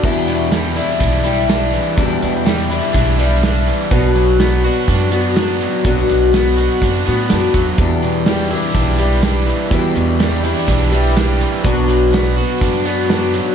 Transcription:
<<
  \new Staff \with { instrumentName = "Tonewheel organ" } { \time 4/4 \key e \minor \tempo 4 = 124 r1 | r1 | r1 | r1 |
<e' g' b' d''>1~ | <e' g' b' d''>1 | <d' fis' b' d''>1 | }
  \new Staff \with { instrumentName = "Twelve-string acoustic guitar" } { \time 4/4 \key e \minor <e, b, e g d' e'>4 <e g d' e'>8 <e g d' e'>4 <e g d' e'>8 <e g d' e'>4 | <e, b, e g d' e'>4 <e g d' e'>8 <e g d' e'>4 <e g d' e'>8 <e g d' e'>4 | <b, fis b d' fis'>4 <fis b d' fis'>8 <b d' fis'>4 <b d' fis'>8 <fis b d' fis'>4 | <b, fis b d' fis'>4 <fis b d' fis'>8 <b d' fis'>4 <b d' fis'>8 <fis b d' fis'>4 |
<e, b, e g d' g'>4 <e g d' g'>8 <e g d' g'>4 <e g d' g'>8 <e g d' g'>4 | <e, b, e g d' g'>4 <e g d' g'>8 <e g d' g'>4 <e g d' g'>8 <e g d' g'>4 | <b, fis b d' fis'>4 <fis b d' fis'>8 <b d' fis'>4 <b d' fis'>8 <fis b d' fis'>4 | }
  \new Staff \with { instrumentName = "Overdriven electric guitar" } { \clef bass \time 4/4 \key e \minor e,8 b,8 g8 e'8 d'8 g8 d'8 e8 | e,8 b,8 g8 e'8 d'8 g8 d'8 e8 | b,8 fis8 b8 fis'8 d'8 b8 d'8 fis8 | b,8 fis8 b8 fis'8 d'8 b8 d'8 fis8 |
e,8 b,8 g8 e'8 d'8 g8 d'8 e8 | e,8 b,8 g8 e'8 d'8 g8 d'8 e8 | b,8 fis8 b8 fis'8 d'8 b8 d'8 fis8 | }
  \new Staff \with { instrumentName = "Upright bass" } { \clef bass \time 4/4 \key e \minor e,2 b,,2 | e,8 e,4. b,,2 | b,,2 fis,2 | b,,8 b,,4. fis,8 a,8 fis,8 e,8 |
e,2 b,,2 | e,8 e,4. b,,2 | b,,2 fis,2 | }
  \new DrumStaff \with { instrumentName = "Drums" } \drummode { \time 4/4 <cymc bd>8 hh8 <hh sn>8 hh8 <hh bd>8 hh8 <hh sn>8 hh8 | <hh bd>8 hh8 <hh sn>8 hh8 <hh bd>8 hh8 <hh sn>8 hh8 | <hh bd>8 hh8 <hh sn>8 hh8 <hh bd>8 hh8 <hh sn>8 hh8 | <hh bd>8 hh8 <hh sn>8 hh8 <hh bd>8 hh8 <hh sn>8 <hh bd>8 |
<hh bd>8 hh8 <hh sn>8 hh8 <hh bd>8 hh8 <hh sn>8 hh8 | <hh bd>8 hh8 <hh sn>8 hh8 <hh bd>8 hh8 <hh sn>8 hh8 | <hh bd>8 hh8 <hh sn>8 hh8 <hh bd>8 hh8 <hh sn>8 hh8 | }
>>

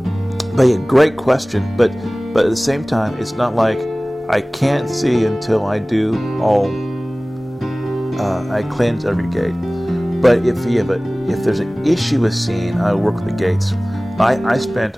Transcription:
\new Staff \with { instrumentName = "Steel-string acoustic guitar" } { \time 3/4 \key c \dorian \tempo 4 = 121 << { <bes d' bes'>8 d'8 <bes d' bes'>2 | <bes d' bes'>8 d'8 <bes d' bes'>2 | <c' f' a'>8 f'8 <c' f' a'>2 | <c' f' a'>8 f'8 <c' f' a'>2 |
<ees' g' c''>8 g'8 <ees' g' c''>2 | <ees' g' c''>8 g'8 <ees' g' c''>2 | \key bes \lydian r8 c'8 g'8 c'8 g'8 c'8 | r8 d'8 g'8 d'4. |
r8 d'8 f'8 d'4. | r8 bes8 d'8 bes8 d'8 bes8 | } \\ { g,2. | g,2. | d2. | d2. |
c2. | c2 d8 ees8 | f,4. f4. | c4. g8 d8 c8 |
bes,4. f8 bes,8 a,8 | g,4. g4. | } >> }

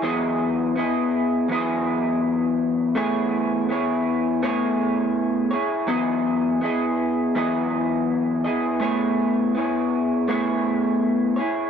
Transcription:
\new Staff \with { instrumentName = "Clean electric guitar" } { \time 4/4 \key e \major \tempo 4 = 82 <e fis b e' gis' dis''>4 <b e' gis' dis''>4 <e fis b e' gis' dis''>2 | <a b e' gis' cis''>4 <b e' gis' cis''>4 <a b e' gis' cis''>4. <e' gis' cis''>8 | <e fis b e' gis' dis''>4 <b e' gis' dis''>4 <e fis b e' gis' dis''>4. <b e' gis' dis''>8 | <a b e' gis' cis''>4 <b e' gis' cis''>4 <a b e' gis' cis''>4. <e' gis' cis''>8 | }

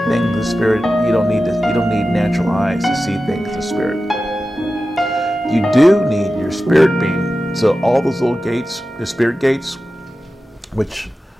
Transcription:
<<
  \new Staff \with { instrumentName = "Grand piano" } { \time 4/4 \key bes \minor \tempo 4 = 68 des''4 ees''4 f''4. ges''8~ | ges''4 aes''4 f''8. ees''8. r8 | bes'1 | }
  \new Staff \with { instrumentName = "Upright piano" } { \time 4/4 \key bes \minor bes8 f'8 bes8 f'8 bes8 f8 bes8 des'8 | aes8 ees'8 c''8 ees'8 c''8 ees'8 aes8 ees'8 | <bes,, f, des f bes f'>1 | }
  \new Staff \with { instrumentName = "Sub bass" } { \clef bass \time 4/4 \key bes \minor bes,,8. c,16 bes,,2 c,8 ges,,8 | r1 | r1 | }
>>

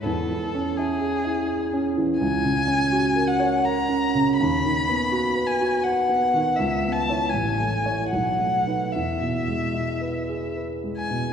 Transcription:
<<
  \new Staff \with { instrumentName = "Violin" } { \time 3/4 \key e \major \tempo 4 = 81 a'4 gis'4. r8 | gis''4. fis''8 ais''4 | b''4. gis''8 fis''4 | e''8 a''8 gis''4 fis''4 |
e''2 r8 gis''8 | }
  \new Staff \with { instrumentName = "Grand piano" } { \time 3/4 \key e \major \tuplet 3/2 { e,8 e8 cis'8 e'8 gis'8 e'8 gis'8 cis'8 e8 } | \tuplet 3/2 { cis,8 cis8 cis'8 fis'8 ais'8 cis''8 ais'8 cis'8 cis8 } | \tuplet 3/2 { dis,8 dis8 b8 fis'8 b'8 fis'8 b'8 b8 dis8 } | \tuplet 3/2 { cis,8 b8 <e' cis''>8 a,,8 a8 <e' cis''>8 b,,8 a8 <dis' b'>8 } |
\tuplet 3/2 { e,8 b,8 gis8 e'8 b'8 gis'8 b'8 gis8 b,8 } | }
>>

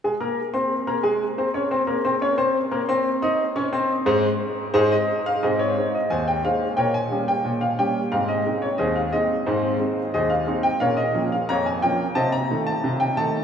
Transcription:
<<
  \new Staff \with { instrumentName = "Grand piano" } { \time 2/4 \key aes \major \tempo 4 = 89 <aes aes' aes''>16 <bes bes' bes''>8 <c' c'' c'''>8 <bes bes' bes''>16 <aes aes' aes''>8 | <c' c'' c'''>16 <des' des'' des'''>16 <c' c'' c'''>16 <bes bes' bes''>16 <c' c'' c'''>16 <des' des'' des'''>16 <c' c'' c'''>8 | <bes bes' bes''>16 <c' c'' c'''>8 <ees' ees'' ees'''>8 <des' des'' des'''>16 <c' c'' c'''>8 | r4 <aes' c''>16 ees''8 f''16 |
<aes' c'' ees''>16 des''8 ees''16 <c'' ees'' aes''>16 g''16 f''8 | <bes' des'' g''>16 aes''8 g''8 f''16 g''8 | f''16 ees''8 des''16 <aes' c'' ees''>16 f''16 ees''8 | <ees' aes' c''>4 <aes' c'' ees''>16 f''8 g''16 |
<bes' des'' f''>16 ees''8 f''16 <des'' f'' bes''>16 aes''16 g''8 | <c'' ees'' a''>16 bes''8 a''8 g''16 a''8 | }
  \new Staff \with { instrumentName = "Grand piano" } { \time 2/4 \key aes \major r2 | r2 | r2 | <aes, aes ees' c''>8 r8 <aes, aes ees'>8 r8 |
<aes, c'>8 <aes ees' c''>8 ees,8 <aes ees' c''>8 | bes,8 <g des' g'>8 bes,8 <g des' g'>8 | <aes, c'>8 <aes c' ees'>8 ees,8 <aes c' ees'>8 | <aes, c'>8 <aes c' ees'>8 ees,8 <aes c' ees'>8 |
<bes, des'>8 <f bes des'>8 f,8 <f bes des'>8 | c8 <ees a ees'>8 c8 <ees a ees'>8 | }
>>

